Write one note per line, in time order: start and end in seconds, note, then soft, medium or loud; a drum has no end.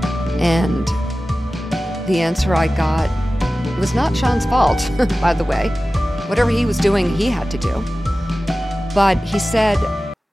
0.00 2.33 B1 medium
0.00 4.21 A3 medium
0.00 0.83 A4 medium
0.00 4.21 D5 loud
0.00 2.49 D5 medium
0.00 1.49 E5 loud
0.00 0.02 F#5 loud
0.00 0.49 F#5 loud
0.00 0.83 F#5 medium
0.00 0.87 B5 medium
0.00 snare loud
0.00 ride medium
0.25 0.38 F#3 medium
0.25 0.38 B3 medium
0.25 0.39 D4 medium
0.25 0.39 A4 loud
0.25 snare soft
0.44 ride medium
0.87 4.22 B4 medium
0.87 1.26 B5 medium
0.87 kick loud
0.87 ride medium
1.10 ride soft
1.29 1.68 D6 medium
1.29 kick medium
1.29 ride medium
1.53 snare soft
1.71 2.52 D5 medium
1.71 3.87 F#5 medium
1.71 snare loud
1.71 ride medium
1.95 ride soft
2.14 ride medium
2.38 2.95 C#2 loud
2.56 4.86 E5 loud
2.56 2.82 F#5 medium
2.56 ride medium
2.80 snare soft
2.98 3.36 F#1 loud
2.98 3.37 A5 medium
2.98 kick medium
2.98 ride medium
3.40 4.22 B1 loud
3.40 6.15 B4 loud
3.40 4.21 F#5 medium
3.40 snare loud
3.40 ride medium
3.63 3.76 F#3 medium
3.63 3.76 B3 medium
3.63 3.77 D4 medium
3.63 3.77 A4 medium
3.63 snare soft
3.81 6.96 A#2 medium
3.81 6.95 E3 medium
3.81 6.97 D4 medium
3.81 snare soft
3.81 ride medium
3.86 6.98 G4 medium
4.06 ride soft
4.25 6.13 G1 loud
4.25 10.14 E3 medium
4.25 7.60 E4 medium
4.25 4.66 A#4 loud
4.25 10.14 D5 medium
4.25 4.75 G5 loud
4.25 kick loud
4.25 ride medium
4.67 6.83 F#5 loud
4.67 kick medium
4.67 ride medium
5.09 5.50 G4 loud
5.09 snare loud
5.09 ride medium
5.52 7.83 E5 medium
5.52 ride medium
5.75 ride soft
5.94 8.42 D5 medium
5.94 6.75 D6 medium
5.94 kick loud
5.94 ride medium
6.18 snare medium
6.37 9.09 G1 loud
6.37 ride medium
6.79 7.60 G5 medium
6.79 snare loud
6.79 ride medium
7.01 7.14 E3 medium
7.01 7.14 A#3 medium
7.01 7.15 D4 medium
7.01 7.15 G4 loud
7.01 snare soft
7.21 ride medium
7.63 8.02 D6 medium
7.63 kick loud
7.63 ride medium
7.87 ride soft
8.05 8.44 E6 medium
8.05 kick medium
8.05 ride medium
8.30 snare soft
8.47 9.29 E5 loud
8.47 10.14 F#5 loud
8.47 snare loud
8.47 ride medium
8.71 ride soft
8.90 ride medium
9.14 9.71 A1 loud
9.32 10.14 E5 loud
9.32 9.58 G5 medium
9.32 ride medium
9.56 snare soft
9.74 10.12 D2 medium
9.74 10.14 D5 medium
9.74 10.13 D6 medium
9.74 kick loud
9.74 ride medium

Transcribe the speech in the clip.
And the answer I got was not Sean's fault, by the way. Whatever he was doing, he had to do. But he said,